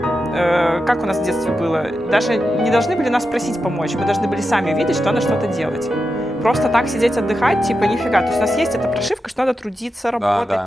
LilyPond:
<<
  \new Staff \with { instrumentName = "Upright piano" } { \time 2/4 \key gis \minor \tempo 4 = 93 <dis'' ais'' dis'''>4 r8 dis''16 b'16 | cis''4 b'16 cis''16 dis''16 fis''16 | eis''4 r4 | g''4 dis''16 b'16 cis''16 b'16 |
cis''4 b'4 | dis''4. g''8 | gis''16 e''16 fis''16 dis''16 e''16 cis''16 dis''8 | }
  \new Staff \with { instrumentName = "Upright piano" } { \clef bass \time 2/4 \key gis \minor dis,16 dis16 ais16 dis'16 ais'16 dis'16 g'16 ais16 | \tuplet 3/2 { gis,8 b8 gis'8 dis8 gis8 dis8 } | \tuplet 3/2 { gis,8 d'8 ais'8 eis8 d8 eis8 } | \tuplet 3/2 { g,8 cis'8 ais'8 dis8 cis8 dis8 } |
\tuplet 3/2 { gis,8 b8 gis'8 dis8 gis8 dis8 } | \tuplet 3/2 { dis,8 cis'8 ais'8 g8 ais,8 g8 } | \tuplet 3/2 { e,8 b8 gis'8 gis8 b,8 gis8 } | }
>>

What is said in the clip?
Э, Как у нас в детстве было? Даже не должны были нас просить помочь. Мы должны были сами видеть, что надо что-то делать. Просто так сидеть, отдыхать, типа, нифига. То есть у нас есть эта прошивка, что надо трудиться, Да, работать, да.